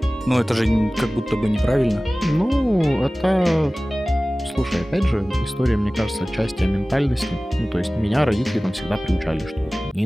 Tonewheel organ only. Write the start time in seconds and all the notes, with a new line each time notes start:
Already playing: A#3 C#4 D#4 G4
1.56 G#3 D#4 F4
1.61 C5
3.74 G#3 C#4 F4
3.79 G#4
6.56 G3 D#4 G4
6.61 C5
9.06 A#3 D#4 G4
9.11 C#5